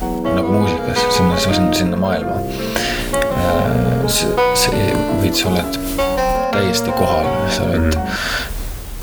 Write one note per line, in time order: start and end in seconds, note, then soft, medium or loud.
0.00 0.72 E2 medium
0.00 0.18 F#3 medium
0.00 0.18 F#4 medium
0.00 0.18 F#5 medium
0.24 0.54 E3 medium
0.24 0.44 C#4 medium
0.24 0.54 E4 medium
0.24 0.54 E5 medium
0.43 0.78 B3 medium
0.60 0.89 G#3 medium
0.60 0.90 G#4 medium
0.60 0.90 B4 medium
0.77 1.28 B1 medium
0.77 0.95 A#3 medium
0.96 1.11 G#3 medium
0.96 1.33 B3 medium
0.96 1.11 G#4 medium
0.96 1.11 B4 medium
1.14 1.43 G#3 medium
1.14 1.44 G#4 medium
1.14 1.44 B4 medium
1.31 1.89 F1 medium
1.31 1.51 C#4 medium
1.50 1.79 F3 medium
1.50 1.86 D#4 medium
1.50 1.79 F4 medium
1.50 1.80 F5 medium
1.86 2.01 A3 medium
1.86 2.01 A4 medium
1.86 2.01 C5 medium
2.04 2.18 A3 medium
2.04 2.19 A4 medium
2.04 2.19 C5 medium
2.21 2.71 C2 medium
2.21 2.51 F3 medium
2.21 2.51 F4 medium
2.21 2.51 F5 medium
2.58 2.72 A3 medium
2.58 2.73 A4 medium
2.58 2.73 C5 medium
2.75 3.59 A#1 medium
2.75 3.05 F3 medium
2.75 3.05 F4 medium
2.75 3.05 F5 medium
3.11 3.41 F3 medium
3.11 3.32 C#4 medium
3.11 3.41 F4 medium
3.11 3.41 F5 medium
3.30 3.67 C4 medium
3.48 3.77 G#3 medium
3.48 3.77 G#4 medium
3.48 3.77 A#4 medium
3.65 4.15 F2 medium
3.65 4.04 A#3 medium
3.83 3.98 G#3 medium
3.83 3.98 G#4 medium
3.83 3.99 A#4 medium
4.02 4.31 G#3 medium
4.02 4.37 G#3 medium
4.02 4.31 G#4 medium
4.02 4.31 A#4 medium
4.19 5.03 B1 medium
4.37 4.66 F#3 medium
4.37 4.71 B3 loud
4.37 4.66 F#4 medium
4.37 4.67 F#5 medium
4.72 4.87 A3 medium
4.72 5.40 D4 loud
4.72 4.87 A4 medium
4.72 4.88 B4 medium
4.90 5.05 A3 medium
4.90 5.05 A4 medium
4.90 5.06 B4 medium
5.08 5.42 E2 medium
5.08 5.38 E3 medium
5.08 5.38 E4 medium
5.08 5.38 E5 medium
5.44 5.61 E2 medium
5.44 5.59 G#3 medium
5.44 5.59 G#4 medium
5.44 5.60 B4 medium
5.61 6.19 F#2 medium
5.61 5.92 E3 medium
5.61 5.92 E4 medium
5.61 5.93 E5 medium
5.98 6.28 F#3 medium
5.98 6.15 C#4 loud
5.98 6.28 F#4 medium
5.98 6.28 F#5 medium
6.17 6.50 C4 loud
6.34 6.63 A#3 medium
6.34 6.64 A#4 medium
6.34 6.64 C#5 medium
6.51 7.02 A#2 medium
6.51 6.91 A#3 medium
6.70 6.85 A#3 medium
6.70 6.85 A#4 medium
6.70 6.85 C#5 medium
6.87 7.17 A#3 medium
6.87 7.23 C4 loud
6.87 7.17 A#4 medium
6.87 7.17 F5 medium
7.05 7.89 D#2 medium
7.22 7.52 F#3 medium
7.22 7.57 C#4 medium
7.22 7.53 F#4 medium
7.22 7.53 F#5 medium
7.59 7.74 A#3 medium
7.59 7.74 A#4 medium
7.59 7.74 C#5 medium
7.77 7.92 A#3 medium
7.77 7.92 A#4 medium
7.77 7.92 C#5 medium
7.95 8.16 G#1 medium
7.95 8.16 F#3 medium
7.95 8.16 F#4 medium
7.95 8.16 F#5 medium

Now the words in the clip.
nagu muusikas, sinna, sinna, maailma äh,. see, või sa oled täiesti kohal, sa oled mm. -hmm